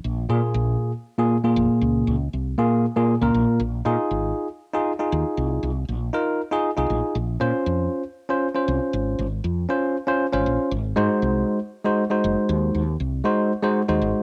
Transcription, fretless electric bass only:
X:1
M:7/8
L:1/16
Q:1/4=118
K:Fphr
V:1 name="Fretless electric bass" clef=bass
B,,,2 B,, z B,,,2 z6 F,,, z | D,,2 D,,2 C,,2 z4 z D,, B,,, z | B,,,2 B,, z A,,,2 z6 E,, z | C,,2 C,,2 B,,,2 z4 z C,, B,,, z |
B,,,2 B,, z F,,2 z6 C,, z | A,,,2 A,,,2 F,,2 z4 z A,,, B,,, z | A,,,2 A,, z C,,2 z6 G,,, z | E,,2 E,,2 C,,2 z4 z E,, A,,, z |]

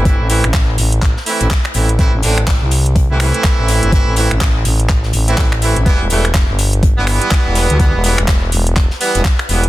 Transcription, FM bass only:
X:1
M:4/4
L:1/16
Q:"Swing 16ths" 1/4=124
K:Am
V:1 name="FM bass" clef=bass
G,,, A,,,2 A,,, z2 A,,,3 z2 A,,, z2 A,,,2 | A,,, A,,, A,,,3 C,,4 C,,2 z2 A,,,2 G,,,- | G,,, A,,,2 A,,, A,,,2 A,,,4 A,,,2 z3 A,,, | z E,,, E,,,3 G,,,4 G,,,2 z2 E,,,2 D,,- |
D,, E,,,2 E,,, z2 E,,,3 z2 E,,, z2 E,,,2 |]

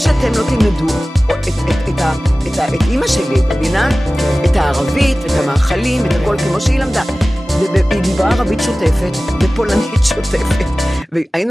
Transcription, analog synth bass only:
X:1
M:4/4
L:1/16
Q:"Swing 16ths" 1/4=109
K:C
V:1 name="Analog synth bass" clef=bass
C,,2 z C,, z2 C,, z G,,, G,,,2 C,, z C,,2 z | C,,2 z C,, z2 C,, z2 G,,,2 C,, z D,,2 z | D,,2 z D,, z2 D,, z C,, C,,2 D,, z D,,2 z | D,,2 z D,, z2 D,, z2 C,,2 D,, z D,,2 z |
C,,2 z C,, z2 C,, z G,,, G,,,2 C,, z C,,2 z |]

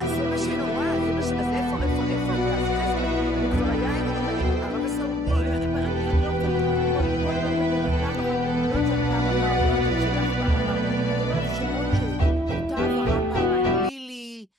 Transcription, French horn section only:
X:1
M:3/4
L:1/16
Q:1/4=104
K:Edor
V:1 name="French horn section"
E8 B,4 | D4 F4 E4 | D4- D E F E D4 | E4 G4 F4 |
E8 B,4 | D4 F4 (3E2 D2 B,2 | A,8 D4 | E4 G4 F4 |]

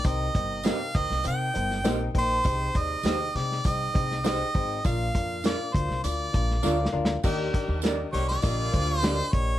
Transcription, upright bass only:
X:1
M:4/4
L:1/16
Q:1/4=100
K:Eb
V:1 name="Upright bass" clef=bass
C,,2 G,,,3 z D,, C,, C,2 G,,,2 B,,,2 B,,,2 | C,,2 E,,2 E,,2 C,2 C,,2 C,,4 A,,,2 | B,,,2 F,,3 z D,, C,, D,,2 B,,,2 D,,2 D,,2 | E,,2 z E,,3 C,,2 B,,,2 D,,4 B,,,2 |]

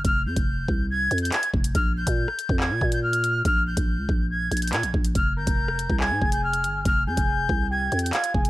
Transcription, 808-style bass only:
X:1
M:4/4
L:1/16
Q:1/4=141
K:Fm
V:1 name="808-style bass" clef=bass
F,,,2 F,, F,,,3 C,,4 F,,2 z2 F,,,2 | B,,,3 B,,2 z2 F,,2 B,, B,,6 | B,,,3 B,,,2 D,, B,,,4 B,,,2 B,, B,,, B,,,2 | F,,,2 G,,, F,,,4 C,,2 A,, F,,,4 G,,,2 |
F,,,2 F,, F,,,3 C,,4 F,,2 z2 F,,,2 |]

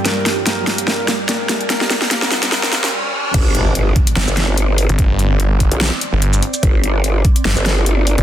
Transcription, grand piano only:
X:1
M:4/4
L:1/8
Q:"Swing 16ths" 1/4=146
K:Gm
V:1 name="Grand piano"
[B,B] z [B,B]2 [B,B] z [B,B]2 | [B,B] z [B,B] z [B,B] [B,B] z2 | z8 | z8 |
z8 |]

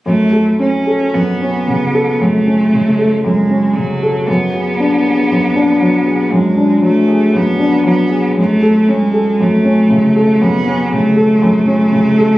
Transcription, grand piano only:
X:1
M:4/4
L:1/16
Q:1/4=59
K:F#m
V:1 name="Grand piano"
F,, A C A F,, C C, A F,, C C, A F,, C C, A | F,, G D G F,, D F, G F,, D F, G F,, D F, G | F,, A C A F,, C C, A F,, C C, A F,, C C, A |]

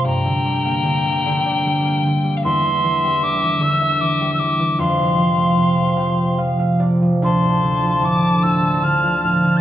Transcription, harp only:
X:1
M:3/4
L:1/16
Q:1/4=76
K:Gdor
V:1 name="Harp"
z12 | z12 | z6 g2 f f d2 | z12 |]
V:2 name="Harp" clef=bass
G,, D, G, B, D, G, D, d G, B, D, G, | E,, D, E, G, D, E, D, e E, G, D, E, | F,, C, F, A, C, F, C, c F, A, C, F, | D,, A,, D, F, A,, D, A,, A D, F, A,, D, |]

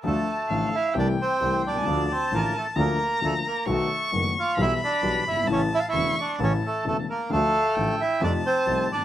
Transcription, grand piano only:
X:1
M:4/4
L:1/16
Q:1/4=132
K:Dm
V:1 name="Grand piano" clef=bass
[D,,D,F,A,F]2 z2 [A,,,A,,D,F,A,F]2 z2 [C,,C,E,A,E]2 z2 [C,,C,E,A,E]2 z/2 =B,,,/2 C,,/2 ^C,,/2 | [D,,D,F,A,F]2 z2 [A,,,A,,D,F,A,F]2 z2 [D,,D,F,B,F]2 z2 [D,,D,F,B,F]2 z2 | [=B,,,=B,,^D,A,=B,^F]2 z2 [^F,,,^F,,D,A,B,F]2 z2 [B,,,B,,E,G,B,G]2 z2 [B,,,B,,E,G,B,G]2 z/2 F,,,/2 G,,,/2 ^G,,,/2 | [A,,,A,,^C,E,A,E]2 z2 [E,,,E,,C,E,A,E]2 z2 [A,,,A,,C,E,A,E]2 z2 [E,,,E,,C,E,A,E]2 z2 |
[D,,D,F,A,F]2 z2 [A,,,A,,D,F,A,F]2 z2 [F,,C,F,A,_E]2 z2 [C,,C,F,A,E]2 z/2 G,,,/2 ^G,,,/2 z/2 |]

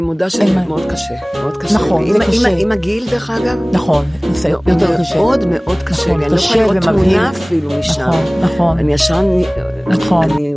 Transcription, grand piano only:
X:1
M:4/4
L:1/8
Q:"Swing" 1/4=139
K:C#mix
V:1 name="Grand piano"
z4 e c G E | F G A B3 z2 | z4 z f e d | c3 A G E z2 |
z3 d2 c3 | z _e2 c3 z a |]
V:2 name="Grand piano"
z [F,A,B,D] z [E,G,B,C] z4 | [F,A,B,D] z6 [F,A,B,D]- | [F,A,B,D]2 z [E,G,B,D] z [E,G,B,D] z2 | [F,A,B,D] z6 [F,,E,G,A,C]- |
[F,,E,G,A,C]2 z3 [E,G,A,C]3 | z4 z [G,=A,CD]3 |]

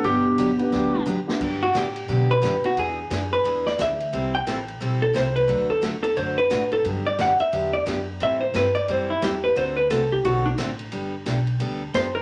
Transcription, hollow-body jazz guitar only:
X:1
M:4/4
L:1/8
Q:"Swing" 1/4=176
K:G
V:1 name="Hollow-body jazz guitar"
B,,6 z2 | z F G3 B2 F | ^G3 B2 d e2- | e g3 z A c B- |
B A z A c B2 A | z d f e2 d z2 | e c B d c E G B | c B A G F D z2 |
z6 c _B |]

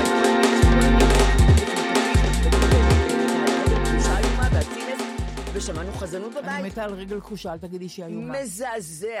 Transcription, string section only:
X:1
M:4/4
L:1/16
Q:1/4=158
K:Gm
V:1 name="String section"
[B,CFGA]12- [B,CFGA]2 [B,CFGA] z | [B,CFGA]8- [B,CFGA]2 z3 [B,CFGA]3 | [B,CFGA]12- [B,CFGA]2 [B,CFGA] z | [B,CFGA]8- [B,CFGA]2 z3 [B,CFGA]3 |
[B,CFGA]12- [B,CFGA]2 [B,CFGA] z | [B,CFGA]8- [B,CFGA]2 z3 [B,CFGA] [B,CFGA]2 |]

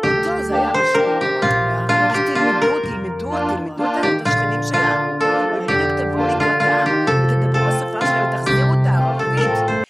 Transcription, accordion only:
X:1
M:3/4
L:1/8
Q:"Swing" 1/4=128
K:Bb
V:1 name="Accordion"
z2 [B,DG] z [B,DG] z | z2 [B,DF] z [B,DF] z | z2 [B,DF] z [B,DF] z | z2 [B,DF] z [B,DF] z |
z2 [B,DF] z [B,DF] z | z2 [A,CF] z [A,CF] z | z2 [A,CF] z [A,CF] z |]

